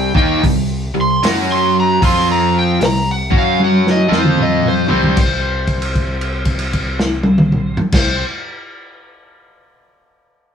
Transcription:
0.00 0.12 C2 medium
0.00 0.13 C3 medium
0.00 0.14 G3 loud
0.00 0.14 C4 loud
0.00 0.15 G5 medium
0.15 0.42 D#2 loud
0.15 0.43 D#3 medium
0.15 0.43 A#3 loud
0.15 0.43 D#4 loud
0.15 0.44 G5 loud
0.15 kick loud
0.43 0.91 C2 medium
0.43 0.84 C3 medium
0.43 0.85 G3 medium
0.43 kick medium
0.43 open hi-hat medium
0.94 1.21 C2 medium
0.94 1.17 C3 medium
0.94 1.18 G3 medium
1.01 1.25 C6 loud
1.23 1.98 F#2 medium
1.23 2.01 F#3 medium
1.23 2.02 C#4 medium
1.23 2.02 F#4 loud
1.23 snare loud
1.23 open hi-hat medium
1.52 1.77 C6 loud
1.80 2.04 A#5 medium
2.02 2.78 F2 medium
2.02 2.80 F3 medium
2.02 2.80 C4 medium
2.02 2.81 F4 loud
2.02 2.29 C6 medium
2.02 kick loud
2.02 open hi-hat medium
2.31 2.56 A#5 medium
2.59 2.82 G5 loud
2.80 3.28 C2 medium
2.80 3.21 C3 medium
2.80 3.22 G3 medium
2.80 snare loud
2.80 open hi-hat medium
2.85 3.09 A#5 loud
3.11 3.35 F#5 medium
3.30 4.07 F#2 loud
3.30 4.08 F#3 medium
3.30 4.09 C#4 loud
3.30 4.09 F#4 loud
3.30 kick loud
3.38 3.62 F5 loud
3.60 high tom medium
3.64 3.88 F#5 medium
3.87 snare medium
3.91 4.14 D#5 medium
4.08 4.86 F2 loud
4.08 4.87 F3 medium
4.08 4.87 C4 loud
4.08 4.87 F4 medium
4.08 snare medium
4.17 4.40 C5 medium
4.25 mid tom medium
4.38 mid tom medium
4.43 4.66 D#5 medium
4.63 mid tom medium
4.68 5.18 C5 loud
4.88 5.16 C2 medium
4.88 5.16 C3 medium
4.88 5.17 G3 medium
4.88 5.17 C4 medium
4.88 floor tom medium
5.03 floor tom medium
5.17 7.78 C2 medium
5.17 7.79 C5 loud
5.17 kick loud
5.17 crash medium
5.67 kick medium
5.67 crash soft
5.82 crash soft
5.95 kick medium
5.95 crash soft
6.21 crash soft
6.45 kick medium
6.45 crash medium
6.59 crash soft
6.73 kick medium
6.73 crash soft
7.00 snare medium
7.23 high tom medium
7.38 mid tom loud
7.52 mid tom loud
7.77 floor tom loud
7.92 8.21 C2 medium
7.92 8.23 C5 loud
7.92 kick loud
7.92 snare loud
7.92 crash loud

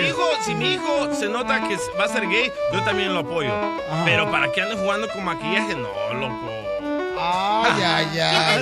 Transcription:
0.00 0.15 C#5 medium
0.16 0.31 B4 medium
0.31 0.47 A4 medium
0.47 0.63 G#4 medium
0.63 0.79 F#4 medium
0.80 0.95 E4 medium
0.97 1.12 D4 medium
1.12 1.27 C#4 medium
1.27 1.43 B3 medium
1.43 1.59 A3 medium
1.62 1.77 E4 medium
1.77 1.93 B4 medium
1.95 2.09 D5 medium
2.10 2.25 A3 medium
2.25 2.41 E4 medium
2.41 2.57 C#5 medium
2.57 2.73 D5 medium
2.73 2.89 A4 medium
2.91 3.07 F#4 medium
3.07 3.24 D4 medium
3.25 3.42 B3 medium
3.43 3.60 G#3 medium
3.62 3.78 E4 medium
3.78 3.94 C#5 medium
3.95 4.11 E5 medium
4.11 4.27 G#3 medium
4.27 4.44 E4 medium
4.42 4.60 D5 medium
4.60 4.76 E5 medium
4.75 4.92 D5 medium
4.92 5.09 C#5 medium
5.09 5.26 E5 medium
5.25 5.42 E4 medium
5.42 5.59 A3 medium
5.59 5.77 E4 medium
5.77 5.95 B4 medium
5.95 6.12 D5 medium
6.12 6.29 A3 soft
6.30 6.47 E4 soft
6.47 6.64 C#5 soft
6.64 6.81 D5 soft
6.81 6.99 D4 medium
6.99 7.17 F#4 soft
7.17 7.35 C#5 soft
7.35 7.53 E5 soft
7.53 8.09 E4 soft

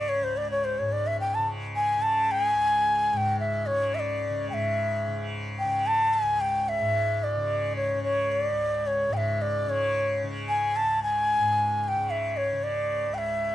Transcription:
0.00 0.21 C#2 medium
0.00 0.79 G#2 medium
0.00 1.38 C#3 medium
0.00 0.10 D5 medium
0.09 0.25 C#5 medium
0.21 2.54 C#2 medium
0.21 0.38 C5 medium
0.37 0.50 D5 medium
0.51 0.66 C#5 medium
0.64 0.80 C5 medium
0.79 3.12 G#2 medium
0.79 0.94 C#5 medium
0.93 1.08 D5 medium
1.07 1.20 E5 medium
1.20 1.36 G5 medium
1.35 1.97 C#3 medium
1.35 1.47 A5 medium
1.76 2.04 G#5 medium
1.97 3.71 C#3 medium
2.02 2.33 A5 medium
2.31 2.44 G5 loud
2.44 3.13 G#5 loud
2.54 6.22 C#2 medium
3.13 4.51 G#2 medium
3.13 3.18 G#5 medium
3.17 3.39 G5 medium
3.40 3.68 E5 medium
3.66 3.96 C#5 medium
3.71 4.30 C#3 medium
3.95 4.00 E5 medium
3.99 4.49 D5 medium
4.30 5.08 C#3 medium
4.50 6.79 G#2 medium
4.50 5.28 E5 medium
4.50 4.55 G5 medium
5.08 5.65 C#3 medium
5.59 5.88 G5 medium
5.65 7.37 C#3 medium
5.87 6.15 A5 loud
6.14 6.42 G#5 medium
6.23 8.52 C#2 medium
6.41 6.70 G5 medium
6.69 7.25 E5 medium
6.79 9.09 G#2 medium
7.23 7.76 D5 medium
7.37 7.94 C#3 medium
7.76 8.02 C#5 medium
7.94 9.66 C#3 medium
8.04 8.32 C#5 medium
8.32 8.43 C#5 medium
8.43 8.88 D5 medium
8.52 10.82 C#2 medium
8.87 9.15 C#5 medium
9.09 11.38 G#2 medium
9.13 9.43 E5 medium
9.13 9.18 G5 medium
9.42 9.71 D5 medium
9.66 10.24 C#3 medium
9.66 10.23 C#5 medium
10.24 11.96 C#3 medium
10.49 10.78 G#5 medium
10.76 11.02 A5 medium
10.82 13.08 C#2 medium
11.03 11.84 G#5 loud
11.39 13.55 G#2 medium
11.84 11.89 G#5 medium
11.88 12.12 G5 loud
11.96 12.53 C#3 medium
12.10 12.38 E5 medium
12.37 12.65 C#5 medium
12.53 13.55 C#3 medium
12.64 13.16 D5 medium
13.08 13.55 C#2 medium
13.14 13.20 G5 medium
13.19 13.55 E5 medium

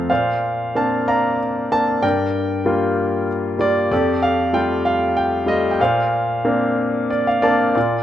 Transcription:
0.00 0.12 F2 medium
0.00 0.12 F3 soft
0.00 0.12 A3 soft
0.00 0.12 C4 soft
0.00 0.12 A4 soft
0.00 0.10 C5 soft
0.00 0.10 F5 medium
0.00 0.12 A5 medium
0.00 0.12 A#5 medium
0.10 2.00 A#2 soft
0.10 1.03 C5 soft
0.10 1.04 D5 soft
0.10 0.77 F5 medium
0.75 1.38 A#3 soft
0.75 1.38 C4 soft
0.75 1.38 D4 soft
0.75 1.09 A5 medium
1.08 1.99 D5 soft
1.08 1.99 F5 soft
1.08 1.74 A#5 medium
1.72 2.02 A#3 soft
1.72 2.03 C4 soft
1.72 2.03 D4 soft
1.72 2.01 A5 medium
2.02 3.87 G2 medium
2.02 3.56 A#4 soft
2.02 3.56 D5 soft
2.02 3.65 G5 medium
2.65 3.27 G3 soft
2.65 3.27 A#3 soft
2.65 3.27 F4 medium
3.58 3.90 G3 soft
3.58 3.90 A#3 soft
3.58 3.90 F4 soft
3.58 3.90 D5 medium
3.91 5.75 F2 medium
3.91 4.82 G4 soft
3.91 4.81 A4 medium
3.91 4.21 D5 medium
4.23 4.55 F5 medium
4.53 5.14 G3 soft
4.53 5.14 A3 soft
4.53 5.14 F4 medium
4.53 4.86 G5 medium
4.85 5.17 F5 medium
5.17 5.49 G5 medium
5.46 5.78 G3 soft
5.46 5.78 A3 soft
5.46 5.78 F4 soft
5.46 5.71 D#5 medium
5.71 5.79 G5 medium
5.80 7.72 A#2 medium
5.80 7.40 C5 soft
5.80 7.09 D5 soft
5.80 7.26 F5 medium
6.44 7.08 A#3 soft
6.44 7.08 C4 soft
6.44 7.09 D4 medium
7.10 7.26 D5 medium
7.27 7.42 F5 medium
7.42 7.75 A#3 soft
7.42 7.75 C4 soft
7.42 7.75 D4 soft
7.42 7.74 D5 medium
7.42 7.74 A5 medium
7.75 8.03 A#2 medium
7.75 8.03 F4 soft
7.75 8.03 D5 medium

